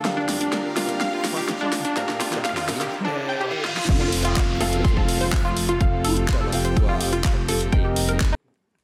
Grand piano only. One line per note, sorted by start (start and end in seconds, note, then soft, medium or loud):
0.05 0.74 D4 medium
0.05 0.74 G4 medium
0.05 0.74 A#4 medium
0.05 0.74 F5 loud
0.77 1.94 D4 loud
0.77 1.94 G4 medium
0.77 1.94 A#4 medium
0.77 1.94 F5 loud
1.96 2.66 D4 loud
1.96 2.66 G4 medium
1.96 2.66 A#4 medium
1.96 2.66 F5 loud
2.68 2.93 D4 medium
2.68 2.93 G4 medium
2.68 2.93 A#4 medium
2.68 2.93 F5 loud
3.88 4.58 C4 medium
3.88 4.58 F4 medium
3.88 4.58 A4 medium
3.88 4.58 F5 loud
4.61 5.78 C4 loud
4.61 5.78 F4 medium
4.61 5.78 A4 medium
4.61 5.78 F5 loud
5.81 6.50 C4 medium
5.81 6.50 F4 medium
5.81 6.50 A4 medium
5.81 6.50 F5 loud
6.53 7.70 C4 medium
6.53 7.70 F4 medium
6.53 7.70 A4 medium
6.53 7.70 F5 medium
7.73 8.35 C4 medium
7.73 8.35 G4 medium
7.73 8.35 A#4 medium
7.73 8.35 D#5 loud